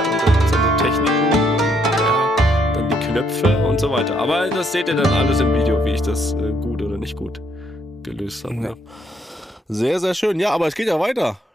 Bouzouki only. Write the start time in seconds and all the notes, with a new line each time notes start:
0.05 E4
0.12 E4
0.19 E4
0.27 E4
0.34 E4
0.40 E4
0.53 F4
1.07 G4
1.34 A4
1.59 A#4
1.85 A4
1.92 G4
1.98 A4
2.37 D5
5.05 D5